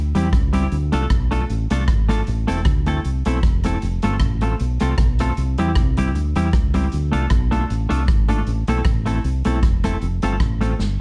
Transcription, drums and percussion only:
0.15 closed hi-hat
0.33 kick, cross-stick, closed hi-hat
0.53 closed hi-hat
0.72 closed hi-hat
0.92 closed hi-hat
1.10 kick, cross-stick, closed hi-hat
1.31 closed hi-hat
1.50 closed hi-hat
1.70 closed hi-hat
1.88 kick, cross-stick, closed hi-hat
2.09 cross-stick, closed hi-hat
2.27 closed hi-hat
2.48 closed hi-hat
2.65 kick, cross-stick, closed hi-hat
2.86 closed hi-hat
3.05 closed hi-hat
3.25 closed hi-hat
3.43 kick, cross-stick, closed hi-hat
3.64 cross-stick, closed hi-hat
3.82 closed hi-hat
4.02 closed hi-hat
4.20 kick, cross-stick, closed hi-hat
4.41 closed hi-hat
4.60 closed hi-hat
4.80 closed hi-hat
4.98 kick, cross-stick, closed hi-hat
5.19 closed hi-hat
5.37 closed hi-hat
5.58 closed hi-hat
5.75 kick, cross-stick, closed hi-hat
5.97 closed hi-hat
6.15 closed hi-hat
6.35 closed hi-hat
6.53 kick, cross-stick, closed hi-hat
6.74 closed hi-hat
6.92 closed hi-hat
7.13 closed hi-hat
7.30 kick, cross-stick, closed hi-hat
7.52 closed hi-hat
7.70 closed hi-hat
7.90 closed hi-hat
8.08 kick, cross-stick, closed hi-hat
8.28 closed hi-hat
8.47 closed hi-hat
8.67 closed hi-hat
8.85 kick, cross-stick, closed hi-hat
9.06 closed hi-hat
9.24 closed hi-hat
9.45 closed hi-hat
9.63 kick, cross-stick, closed hi-hat
9.84 cross-stick, closed hi-hat
10.02 closed hi-hat
10.22 closed hi-hat
10.40 kick, cross-stick, closed hi-hat
10.61 closed hi-hat
10.79 snare

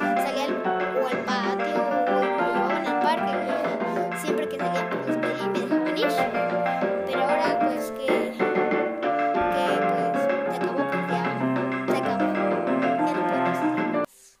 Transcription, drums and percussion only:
0.01 high conga, high timbale
0.16 high bongo, high conga, high timbale, claves
0.33 high conga
0.48 high bongo, high conga, high timbale, low timbale
0.64 high bongo, high conga, high timbale
0.80 high bongo, high conga, high timbale, claves
0.96 high bongo, high conga
1.11 high bongo, low bongo, high conga, high timbale, low timbale, claves
1.28 high bongo, high conga, high timbale
1.43 high bongo, high conga
1.59 high conga, high timbale, claves
1.75 high bongo, high conga, high timbale, low timbale
1.91 high conga
2.07 high bongo, high conga, high timbale
2.22 high conga, high timbale, claves
2.38 high bongo, low bongo, high conga, low timbale
2.54 high conga, high timbale
2.70 high bongo, high conga, high timbale, claves
2.86 high conga
3.01 high bongo, high conga, high timbale, low timbale
3.17 high bongo, high conga, high timbale
3.33 high bongo, high conga, high timbale, claves
3.49 high bongo, high conga, high timbale
3.64 high bongo, low bongo, high conga, low timbale, claves
3.80 high bongo, high conga, low timbale
3.96 high bongo, high conga
4.11 high conga, high timbale, claves
4.28 high bongo, high conga, high timbale, low timbale
4.44 high conga
4.59 high bongo, high conga, high timbale
4.75 high conga, high timbale, claves
4.91 high bongo, low bongo, high conga, low timbale
5.07 high conga, high timbale
5.23 high bongo, high conga, high timbale, claves
5.39 high conga
5.55 high bongo, high conga, high timbale, low timbale
5.71 high bongo, high conga, high timbale
5.86 high bongo, high conga, high timbale, claves
6.02 high bongo, high conga
6.18 high bongo, low bongo, high conga, high timbale, low timbale, claves
6.34 high bongo, high conga, high timbale
6.50 high bongo, high conga
6.66 high conga, high timbale, claves
6.81 high bongo, high conga, high timbale, low timbale
6.98 high conga
7.13 high bongo, high conga, high timbale
7.29 high conga, high timbale, claves
7.45 high bongo, low bongo, high conga, low timbale
7.61 high conga, high timbale
8.08 high bongo, high conga, high timbale, claves
8.39 high bongo, high conga, high timbale, claves
8.55 high bongo, high conga, high timbale, claves
8.71 high bongo, high conga, high timbale, claves
9.03 high bongo, high conga, high timbale
9.19 high bongo, high conga, high timbale, claves
9.34 high bongo, high conga
9.51 high conga, high timbale
9.66 high bongo, high conga, high timbale
9.82 high bongo, high conga, high timbale, claves
9.98 high bongo, low bongo, high conga
10.14 high bongo, high conga, high timbale
10.29 high bongo, high conga, high timbale, claves
10.45 high bongo, high conga
10.61 high bongo, high conga, high timbale
10.92 high bongo, high conga, low conga, high timbale, claves
11.08 high bongo, high conga, low conga, high timbale
11.24 high bongo, low bongo, high conga, high timbale, claves
11.40 high bongo
11.56 high bongo, high conga, high timbale
11.72 high bongo, high conga, high timbale, claves
11.88 high bongo, high conga
12.03 high conga, high timbale
12.20 high bongo, high timbale
12.35 high bongo, high conga, high timbale, claves
12.51 high bongo, low bongo, high conga, low timbale
12.67 high bongo, high conga, high timbale
12.82 high bongo, high timbale, claves
12.98 high bongo, high conga
13.14 high bongo, high conga, high timbale
13.45 high bongo, high conga, low conga, high timbale, claves
13.62 high bongo, high conga, high timbale
13.77 high bongo, low bongo, high conga, high timbale, claves
13.93 high bongo

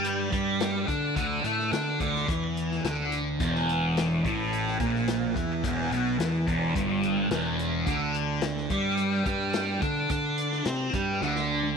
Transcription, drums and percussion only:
0.04 closed hi-hat
0.32 kick, closed hi-hat
0.60 snare, closed hi-hat
0.88 kick, closed hi-hat
1.16 kick, closed hi-hat
1.44 closed hi-hat
1.60 snare
1.73 snare, closed hi-hat
2.00 kick, closed hi-hat
2.16 snare
2.28 kick, closed hi-hat
2.57 closed hi-hat
2.71 snare
2.84 snare, closed hi-hat
3.12 closed hi-hat
3.40 kick, closed hi-hat
3.55 snare
3.69 closed hi-hat
3.97 snare, closed hi-hat
4.25 kick, closed hi-hat
4.53 closed hi-hat
4.67 snare
4.80 kick, closed hi-hat
4.95 snare
5.08 snare, closed hi-hat
5.36 kick, closed hi-hat
5.64 kick, closed hi-hat
5.92 closed hi-hat
6.20 snare, closed hi-hat
6.48 kick, closed hi-hat
6.75 kick, closed hi-hat
7.03 closed hi-hat
7.31 snare, closed hi-hat
7.59 closed hi-hat
7.87 kick, closed hi-hat
8.14 closed hi-hat
8.41 snare, closed hi-hat
8.57 snare
8.70 kick, closed hi-hat
8.97 closed hi-hat
9.26 kick, closed hi-hat
9.53 snare, closed hi-hat
9.82 kick, closed hi-hat
10.09 kick, closed hi-hat
10.38 closed hi-hat
10.52 snare
10.65 snare, closed hi-hat
10.93 kick, closed hi-hat
11.22 snare
11.36 snare
11.63 high tom

